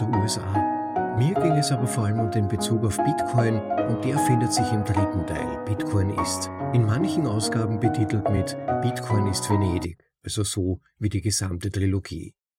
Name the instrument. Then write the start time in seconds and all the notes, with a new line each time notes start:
felt piano
Already playing: B2 F#3 D#4 F#4 D#5 F#5 G#5
0.13 F#3 A#5
0.55 D#4 G#5
0.96 F#3 F#5
1.36 C#3 G#4 F5
1.41 D#5
1.50 F5
1.78 G#3
2.18 F4
2.58 G#3
2.98 F4 G#5
3.19 F5
3.38 G#3 C#5
3.70 F5
3.77 G#2 B4 D#5
4.16 D#3 G#5
4.57 B3 F#5
4.97 D#4 D#5 A#5
5.37 B3
5.78 D#3
6.18 F#2 A#5 C#6
6.60 C#3
7.01 D#3
7.43 A#3
7.84 D#3 F#5
8.26 C#3 C#5
8.68 B2 D#5 F#5
9.10 F#3 B5
9.50 D#4 A#5